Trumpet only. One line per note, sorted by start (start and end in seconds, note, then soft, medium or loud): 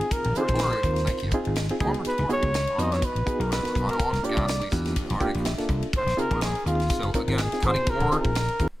0.00 0.14 G#4 medium
0.12 0.39 A#4 medium
0.37 1.34 C5 loud
2.07 2.29 B4 medium
2.33 2.81 C#5 loud
2.80 2.95 D#5 loud
2.93 3.06 C#5 medium
3.05 3.42 B4 medium
3.41 3.52 A#4 medium
3.52 3.87 B4 medium
3.90 4.27 A#4 medium
4.25 4.73 D5 medium
5.97 6.21 C5 loud
6.19 6.43 A#4 medium
6.43 6.65 G#4 medium
6.67 7.12 F4 medium
7.40 7.67 G#4 medium
7.66 7.91 C5 loud
7.90 8.12 A#4 loud
8.13 8.68 A#4 medium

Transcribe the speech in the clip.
moratorium. Moratorium. Thank you. Moratorium on whatever on all gas leases in the Arctic National Wildlife Ranges. So again, cutting more